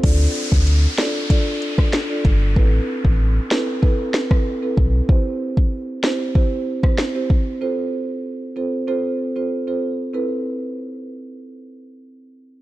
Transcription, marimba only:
\new Staff \with { instrumentName = "Marimba" } { \time 4/4 \key a \minor \tempo 4 = 95 <d' f' a' d''>4 r8 <d' f' a' d''>16 r16 <d' f' a' d''>8. <d' f' a' d''>16 r16 <d' f' a' d''>16 r8 | <c' e' a' b'>4 r8 <c' e' a' b'>16 r16 <c' e' a' b'>8. <c' e' a' b'>16 r16 <c' e' a' b'>16 r8 | <c' e' g' c''>4 r8 <c' e' g' c''>16 r16 <c' e' g' c''>8. <c' e' g' c''>16 r16 <c' e' g' c''>16 r8 | <c' f' a' c''>4 r8 <c' f' a' c''>16 r16 <c' f' a' c''>8. <c' f' a' c''>16 r16 <c' f' a' c''>16 r8 |
<c' e' a' b'>1 | }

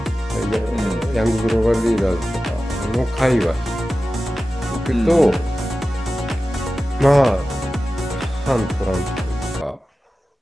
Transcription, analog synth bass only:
\new Staff \with { instrumentName = "Analog synth bass" } { \clef bass \time 4/4 \key ges \lydian \tempo 4 = 125 r8 bes,,16 bes,,16 r8 bes,,16 bes,,16 r8 bes,,16 bes,,16 r16 bes,,16 bes,,16 bes,,16 | r8 bes,,16 bes,,16 r8 f,,16 f,,16 r8 bes,,16 bes,,16 r16 bes,,16 bes,,16 bes,,16 | r8 bes,,16 bes,,16 r8 bes,,16 bes,,16 r8 bes,,16 bes,,16 r16 bes,,16 bes,,16 bes,,16 | r8 bes,,16 bes,,16 r8 f,,16 f,,16 r8 bes,,16 bes,,16 r16 des,16 des,16 des,16 |
r8 bes,,16 bes,,16 r8 bes,,16 bes,,16 r8 bes,,16 bes,,16 r16 bes,,16 bes,,16 bes,,16 | }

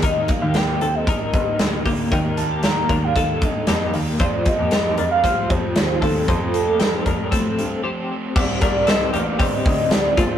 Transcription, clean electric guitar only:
\new Staff \with { instrumentName = "Clean electric guitar" } { \time 4/4 \key ees \lydian \tempo 4 = 115 <ees' bes'>8. <bes g'>16 <bes g'>8 <c' a'>8 <ees' bes'>4. <bes g'>8 | <ees' bes'>8. <bes g'>16 <bes g'>8 <d' bes'>8 <ees' a'>4 <bes g'>4 | <f' c''>8. <bes g'>16 <c' g'>8 <d' bes'>8 <f' c''>4. <c' a'>8 | <f' c''>8. <bes g'>16 <c' g'>8 <d' bes'>8 <c' a'>4 <c' g'>4 |
<c' g'>8 <d' bes'>8 <c' a'>8 <bes g'>8 <c' g'>4. <a f'>8 | }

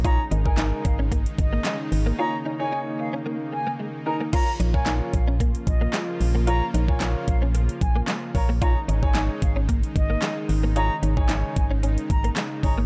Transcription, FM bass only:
\new Staff \with { instrumentName = "FM bass" } { \clef bass \time 4/4 \key bes \minor \tempo 4 = 112 bes,,8 aes,,4 aes,,4 aes,,8 r8 aes,,8 | r1 | r8 bes,,4 bes,,4 bes,,8 r8 bes,,8~ | bes,,8 bes,,4 bes,,4 bes,,8 r8 bes,,8~ |
bes,,8 aes,,4 aes,,4 aes,,8 r8 aes,,8~ | aes,,8 aes,,4 aes,,4 aes,,8 r8 aes,,8 | }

